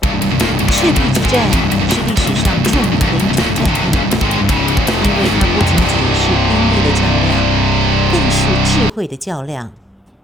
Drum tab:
CC |----------------|----------------|----------------|--------------x-|
RD |x-x-x-x-x-x-x-x-|x-x-x-x-x-x-x-x-|x-x-x-x-x-x-x-x-|x-x-x-x---------|
SD |----o-------o---|----o-------o---|----o-------o---|----o---o-------|
T2 |----------------|----------------|----------------|------------o---|
BD |o------o--o--o--|o------o--o--o--|o------o--o--o--|o--o--o---o---o-|

CC |----------------|----------------|
RD |----------------|----------------|
SD |----------------|----------------|
T2 |----------------|----------------|
BD |----------------|----------------|